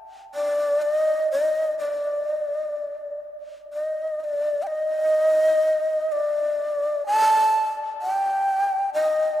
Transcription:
0.35 D5
0.82 D#5
1.32 D5
1.43 D#5
1.79 D5
3.73 D#5
4.21 D5 D#5
4.63 G5
4.67 D#5
6.12 D5
7.06 A5
8.02 G5
8.94 D#5

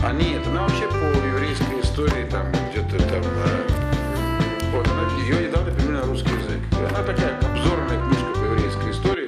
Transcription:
0.00 D4
0.09 D2
0.20 B3 D4 E4 G4 D5, kick, snare, closed hi-hat
0.44 C2 B3 D4 G4 D5, closed hi-hat
0.58 F4
0.67 B1 B3 D4 G4 B4 D5, snare, closed hi-hat
0.79 snare
0.90 G1 G4, closed hi-hat
1.02 F1
1.14 G1 G2 B3 D4 G4 D5, kick, snare, closed hi-hat
1.37 closed hi-hat
1.48 A1
1.60 B3 D4 G4 B4 D5, snare, closed hi-hat
1.83 G1, kick, closed hi-hat
1.95 D2
2.07 B3 D4 G4 D5, kick, snare, closed hi-hat
2.30 C2 B3 D4 G4 D5, closed hi-hat
2.53 B1 D4 G4 B4 F5, snare, closed hi-hat
2.65 snare
2.75 F1 G5, closed hi-hat
2.88 G1
2.99 A3 C4 F4 C5, kick, snare, closed hi-hat
3.23 B3, closed hi-hat
3.34 G1
3.45 A3 C4 F4 A4 C5, snare, closed hi-hat
3.69 F1 D4, kick, closed hi-hat
3.80 C2
3.93 A3 C4 F4 C5, kick, snare, closed hi-hat
4.15 B1 A3 C4 E4 F4 C5, closed hi-hat
4.38 A1 A3 C4 E4 F4 A4 C5, snare, closed hi-hat
4.62 F1, closed hi-hat
4.73 G1
4.85 F1 A3 C4 F4 C5, kick, snare, closed hi-hat
5.09 closed hi-hat
5.20 G1
5.32 A3 C4 F4 A4 C5, snare, closed hi-hat
5.55 F1, kick, closed hi-hat
5.67 C2
5.79 A3 C4 F4 C5, kick, snare, closed hi-hat
6.02 B1 A3 C4 F4 C5, closed hi-hat
6.25 A3 C4 F4 A4 C5, snare, closed hi-hat
6.38 snare
6.49 A1, closed hi-hat
6.72 G1 G2 B3 D4 G4 D5, kick, snare, closed hi-hat, low conga
6.95 B3, closed hi-hat, muted conga, high conga
7.07 A1
7.18 B3 D4 G4 B4 D5, snare, closed hi-hat, high conga
7.42 G1 D4, kick, closed hi-hat, muted conga
7.53 D2
7.64 B3 D4 E4 G4 D5, kick, snare, closed hi-hat, low conga
7.88 C2 B3 D4 G4 D5, closed hi-hat
8.00 F4
8.12 B1 B3 D4 G4 B4 D5, snare, closed hi-hat, muted conga, high conga
8.34 G1 G4, closed hi-hat, low conga
8.47 F1
8.58 G1 G2 B3 D4 G4 D5, kick, snare, closed hi-hat, muted conga, low conga
8.81 closed hi-hat, muted conga, high conga
8.93 A1
9.04 B3 D4 G4 B4 D5, snare, closed hi-hat, muted conga, high conga

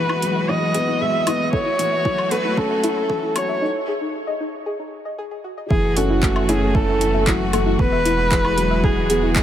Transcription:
Already playing: E1 E3 G#3 E4 F#4 B4
0.09 E4, low woodblock
0.22 F#3, closed hi-hat
0.35 E5
0.49 E3 E4 D#5
0.74 B3 G#4, closed hi-hat
0.88 E4
1.01 G#3 E5
1.14 E5
1.27 B3 E4 D#5, closed hi-hat, low woodblock
1.53 F#1 A3 E4 F#4 A4 C#5, kick
1.66 E4
1.79 E3, closed hi-hat
1.92 E5
2.05 F#3 E4, kick
2.18 low woodblock
2.31 A3 A4 B4, closed hi-hat
2.44 E4
2.57 C#4 A4, kick
2.70 E5
2.83 E4, closed hi-hat
3.10 E3 A4, kick
3.23 E4
3.36 F#3 C#5, closed hi-hat, low woodblock
3.49 E5
3.62 D#4
3.88 G#4
4.01 D#4
4.27 D#5
4.40 D#4
4.66 G#4
4.79 D#4
5.05 D#5
5.18 G#4
5.31 G#4
5.44 F#4
5.58 D#5
5.70 F#1 E3 A3 E4 F#4 G#4, kick
5.96 C#4 F#4 A4, closed hi-hat
6.10 E4
6.23 A3, kick, clap
6.36 E5, low woodblock
6.49 C#4 E4 G#4, closed hi-hat
6.75 E4 A4, kick
6.88 E4
7.01 E3, closed hi-hat
7.14 E5
7.27 F#3 E4 F#4, kick, clap
7.53 A3 A4, closed hi-hat, low woodblock
7.66 E4
7.79 E1 E3 G#3 B3 B4, kick
7.92 E5
8.05 E4, closed hi-hat
8.31 E3 G#4, kick, clap
8.45 E4, low woodblock
8.58 F#3, closed hi-hat
8.71 E5
8.84 E3 E4 G#4, kick
9.10 B3 G#4, closed hi-hat
9.23 E4
9.36 G#3, kick, clap

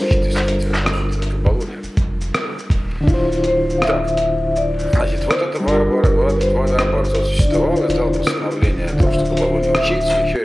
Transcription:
Already playing: G3 D4 F4 A4 A#4
0.00 C5
0.11 G1, kick, shaker
0.36 shaker
0.48 closed hi-hat, shaker
0.74 shaker
0.86 cross-stick, shaker
1.12 shaker
1.22 closed hi-hat, shaker
1.46 kick
1.60 shaker
1.84 F1, shaker
1.97 F1, kick, closed hi-hat, shaker
2.21 shaker
2.35 cross-stick, shaker
2.59 shaker
2.70 D#1, kick, closed hi-hat, shaker
3.00 D3 D4
3.07 D1 E4 F4, kick, shaker
3.14 C5
3.32 shaker
3.44 C5, closed hi-hat, shaker
3.70 shaker
3.78 F5
3.82 E5, cross-stick, shaker
4.08 shaker
4.18 closed hi-hat, shaker
4.56 D5, shaker
4.79 shaker
4.93 F1, kick, closed hi-hat, shaker
5.17 shaker
5.31 C5, cross-stick, shaker
5.55 shaker
5.60 G3 D4
5.67 G1 F4 G4 A#4, closed hi-hat, shaker
5.74 A#4
6.04 G1, kick, shaker
6.29 shaker
6.37 B4
6.41 C5, closed hi-hat, shaker
6.67 shaker
6.79 cross-stick, shaker
7.04 shaker
7.14 closed hi-hat, shaker
7.39 D5, kick, shaker
7.45 D3 D4
7.52 D1 E4 F4, shaker
7.58 C5
7.76 E1, shaker
7.89 E1, closed hi-hat, shaker
8.14 shaker
8.27 cross-stick, shaker
8.51 shaker
8.63 D#1, kick, closed hi-hat, shaker
8.88 shaker
8.93 D3 D4
9.00 D1 F4 C5, kick, shaker
9.06 E5
9.25 shaker
9.37 C5, closed hi-hat, shaker
9.63 shaker
9.75 E5, cross-stick, shaker
10.01 shaker
10.11 closed hi-hat, shaker

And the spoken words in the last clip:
учить, если хотят, а вот кабалу нет. Итак, значит, вот это Варбар, значит, Вадар Барцот существовал, издал постановление о том, что кабалу не учить, и еще